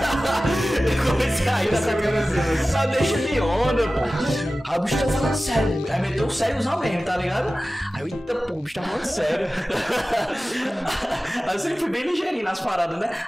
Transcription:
Already playing: upright bass G1, accordion E5
0.12 upright bass D2, accordion E5, cowbell, high timbale, long guiro
0.28 low timbale
0.44 upright bass B1, upright piano D4 G4 B4, trombone G4, cowbell, high conga, low conga, low timbale, short guiro
0.59 low conga, low timbale, short guiro
0.75 upright bass C2, trombone E4, cowbell, long guiro
1.07 upright piano E4 G4 C5, accordion D5, cowbell, high conga, short guiro
1.24 accordion E5, short guiro
1.40 upright bass G2, accordion C5, cowbell, long guiro
1.56 accordion D5
1.71 upright bass E2, upright piano E4 G4 C5, accordion E5, cowbell, high conga, low timbale, short guiro
1.88 accordion E5, short guiro
2.03 upright bass C2, accordion E5, cowbell, long guiro
2.21 accordion E5
2.35 upright piano E4 G4 C5, accordion G5, cowbell, high conga, short guiro
2.52 accordion E5, short guiro
2.68 upright bass G2, accordion E5, cowbell, long guiro
3.00 upright bass E2, upright piano E4 G4 C5, trombone G4, cowbell, high conga, low conga, low timbale, short guiro
3.16 low conga, short guiro
3.32 upright bass G1, trombone D4, cowbell, long guiro
3.64 upright piano D4 G4 B4, accordion D5, cowbell, high conga, short guiro
3.80 accordion E5, short guiro
3.96 upright bass D2, cowbell, long guiro
4.12 accordion B4, high conga
4.27 upright bass B1, upright piano D4 G4 B4, accordion D5, cowbell, high conga, short guiro
4.44 accordion E5, short guiro
4.91 upright bass G1, upright piano D4 G4 B4, trombone G4, accordion B4 D5 G5, high conga, high timbale, long guiro
5.07 upright bass G1, upright piano D4 G4 B4, accordion B4 D5 G5, high conga, high timbale, long guiro
5.23 upright bass G1, trombone D4, upright piano D4 G4 B4, accordion B4 D5 G5, high conga, high timbale, long guiro
5.39 trombone G4
5.55 upright bass G1, upright piano D4 G4 B4, trombone A4, accordion B4 D5 G5, high conga, high timbale, long guiro
5.71 trombone G4
5.87 upright bass C2, high timbale, long guiro
6.19 upright piano E4 G4 C5, high conga, high timbale, short guiro
6.36 upright bass G2, high timbale, short guiro
6.51 upright bass G2, high timbale, long guiro
6.82 upright bass G2, upright piano E4 G4 C5, high conga, high timbale, short guiro
6.99 high timbale, short guiro
7.16 upright bass C2, high timbale, long guiro
7.47 upright piano E4 G4 C5, high conga, high timbale, short guiro
7.64 upright bass G2, high timbale, short guiro
7.80 upright bass G2, high timbale, long guiro
7.96 high conga
8.11 upright bass A1, upright piano E4 G4 C5, high conga, high timbale, short guiro
8.27 high timbale, short guiro
8.43 upright bass G1, long guiro
8.75 upright piano D4 G4 B4, high conga, short guiro
8.92 upright bass D2, short guiro
9.06 upright bass D2, long guiro
9.38 upright bass D2, upright piano D4 G4 B4, high conga, short guiro
9.55 short guiro
9.71 upright bass G1, high conga, long guiro
9.87 high conga
10.03 upright piano D4 G4 B4, high conga, short guiro
10.19 upright bass D2, low conga, short guiro
10.34 upright bass D2, long guiro
10.51 low conga
10.67 upright bass D2, upright piano D4 G4 B4, low conga, short guiro
10.82 low conga, short guiro

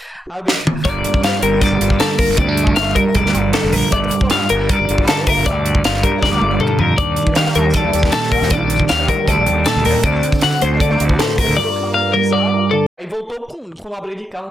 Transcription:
0.48 snare
0.67 mid tom
0.85 fingered electric bass G1, clean electric guitar G2 G3 D4 F4 A#4 D5, kick, closed hi-hat
1.04 closed hi-hat
1.14 kick
1.23 fingered electric bass G2, clean electric guitar F4 F5, snare, closed hi-hat
1.42 fingered electric bass G1, clean electric guitar G3 A#4, closed hi-hat
1.61 fingered electric bass G2, clean electric guitar A#4 D5, kick, closed hi-hat
1.71 fingered electric bass G1
1.81 fingered electric bass G1, clean electric guitar F4, closed hi-hat
1.90 kick
1.99 clean electric guitar D3 A4 A#4, snare, closed hi-hat
2.18 clean electric guitar F4 A#4, kick, open hi-hat
2.29 fingered electric bass G1
2.37 fingered electric bass D2, clean electric guitar G2 C4 D5, kick, closed hi-hat
2.48 clean electric guitar D4
2.57 closed hi-hat
2.67 kick
2.76 fingered electric bass G1, clean electric guitar F4 F5, snare, closed hi-hat
2.95 fingered electric bass G2, clean electric guitar G3 A#4, kick, closed hi-hat
3.15 fingered electric bass F1, clean electric guitar A#4 D5, kick, closed hi-hat
3.25 fingered electric bass D2, snare
3.34 fingered electric bass G1, clean electric guitar F4, closed hi-hat
3.52 clean electric guitar D3 A4 A#4, snare, closed hi-hat
3.64 fingered electric bass F1
3.73 fingered electric bass A#1, clean electric guitar F4 A#4, open hi-hat
3.91 fingered electric bass G1, clean electric guitar G2 D4 D5, kick, closed hi-hat
4.11 closed hi-hat
4.21 kick
4.30 fingered electric bass G2, clean electric guitar F4 F5, snare, closed hi-hat
4.49 fingered electric bass G1, clean electric guitar G3 A#4, closed hi-hat
4.69 fingered electric bass G2, clean electric guitar A#4 D5, kick, closed hi-hat
4.79 fingered electric bass G1
4.89 fingered electric bass G1, clean electric guitar F4, closed hi-hat
4.98 kick
5.08 clean electric guitar D3 A4 A#4, snare, closed hi-hat
5.27 clean electric guitar F4 A#4, kick, open hi-hat
5.37 fingered electric bass G1
5.46 fingered electric bass D2, clean electric guitar G2 D4 D5, kick, closed hi-hat
5.66 closed hi-hat
5.75 kick
5.84 fingered electric bass G1, clean electric guitar F4 F5, snare, closed hi-hat
6.03 fingered electric bass G2, clean electric guitar G3 A#4, kick, closed hi-hat
6.23 fingered electric bass F1, clean electric guitar A#4 D5, kick, snare
6.32 fingered electric bass D2
6.41 fingered electric bass G1, clean electric guitar F4, high tom
6.59 fingered electric bass G2, clean electric guitar D3 A4 A#4, mid tom
6.79 fingered electric bass F2, clean electric guitar F4 A#4, floor tom
6.98 fingered electric bass D#2, clean electric guitar D#3 D4 D5, kick, closed hi-hat
7.16 closed hi-hat
7.27 kick
7.35 fingered electric bass D#3, clean electric guitar G4 F5, snare, closed hi-hat
7.46 snare
7.55 fingered electric bass D#2, clean electric guitar G3 A#4, closed hi-hat
7.74 fingered electric bass D#3, clean electric guitar A4 D5, kick, closed hi-hat
7.84 fingered electric bass D#2
7.93 fingered electric bass D#2, clean electric guitar G4, closed hi-hat
8.03 kick, snare
8.12 clean electric guitar A#2 A4, snare, closed hi-hat
8.23 snare
8.32 clean electric guitar G4 A#4, kick, open hi-hat
8.42 fingered electric bass D#2, snare
8.50 fingered electric bass A#1, clean electric guitar D#3 D4 D5, kick, closed hi-hat
8.70 closed hi-hat
8.80 kick
8.89 fingered electric bass D#2, clean electric guitar G4 F5, snare, closed hi-hat
9.08 fingered electric bass D#3, clean electric guitar G3 A#4, kick, closed hi-hat
9.27 fingered electric bass D2, clean electric guitar A4 D5, kick, closed hi-hat
9.38 fingered electric bass A#1
9.46 fingered electric bass D#2, clean electric guitar G4, closed hi-hat
9.65 clean electric guitar A#2 A4, snare, closed hi-hat
9.76 fingered electric bass D2
9.85 fingered electric bass D#2, clean electric guitar G4 A#4, open hi-hat
10.03 fingered electric bass D2, clean electric guitar D3 C4 D5, kick, closed hi-hat
10.23 closed hi-hat
10.32 kick
10.41 fingered electric bass D3, clean electric guitar F#4 F#5, snare, closed hi-hat
10.61 fingered electric bass D2, clean electric guitar A3 C5, closed hi-hat
10.80 fingered electric bass D3, clean electric guitar A4 D5, kick, closed hi-hat
10.91 fingered electric bass D2, clean electric guitar C5
11.00 fingered electric bass D2, clean electric guitar F#4, closed hi-hat
11.09 kick
11.18 clean electric guitar A2 A4 C5, snare, closed hi-hat
11.38 clean electric guitar F#4 A#4, kick, open hi-hat
11.49 fingered electric bass D2
11.57 clean electric guitar G2 G3 F4 A#4 D5
11.94 clean electric guitar A#4 F5
12.14 clean electric guitar G3 A#4
12.33 clean electric guitar D5
12.54 clean electric guitar A#4
12.71 clean electric guitar D3 A4 D5

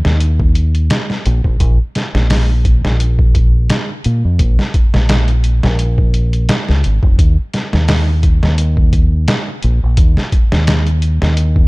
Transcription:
0.05 fingered electric bass D#2, snare
0.20 closed hi-hat
0.40 kick
0.55 closed hi-hat
0.75 closed hi-hat
0.90 snare, closed hi-hat
1.10 snare
1.26 fingered electric bass A#1, closed hi-hat
1.44 fingered electric bass A#1, kick
1.60 fingered electric bass A#1, kick, closed hi-hat
1.95 snare, closed hi-hat
2.15 fingered electric bass A#1, snare
2.30 snare, open hi-hat
2.65 kick, closed hi-hat
2.85 fingered electric bass A#1, snare
3.00 closed hi-hat
3.19 kick
3.35 kick, closed hi-hat
3.70 snare, closed hi-hat
4.04 fingered electric bass A#2, closed hi-hat
4.25 fingered electric bass F2
4.39 fingered electric bass A#1, kick, closed hi-hat
4.59 snare
4.74 kick, closed hi-hat
4.94 fingered electric bass A#1, snare
5.09 snare, closed hi-hat
5.28 closed hi-hat
5.44 closed hi-hat
5.63 fingered electric bass A#1, snare
5.79 closed hi-hat
5.98 kick
6.14 closed hi-hat
6.33 closed hi-hat
6.49 snare, closed hi-hat
6.69 fingered electric bass C#2, snare
6.84 fingered electric bass G#1, closed hi-hat
7.03 fingered electric bass F1, kick
7.19 fingered electric bass D#2, kick, closed hi-hat
7.54 snare, closed hi-hat
7.73 fingered electric bass D#2, snare
7.88 snare, open hi-hat
8.23 kick, closed hi-hat
8.43 fingered electric bass D#2, snare
8.58 closed hi-hat
8.77 kick
8.93 kick, closed hi-hat
9.28 snare, closed hi-hat
9.63 fingered electric bass A#1, closed hi-hat
9.83 fingered electric bass A#1
9.97 fingered electric bass D#2, kick, closed hi-hat
10.17 snare
10.32 kick, closed hi-hat
10.52 fingered electric bass D#2, snare
10.67 snare, closed hi-hat
10.87 closed hi-hat
11.02 closed hi-hat
11.22 fingered electric bass D#2, snare
11.37 closed hi-hat
11.56 kick

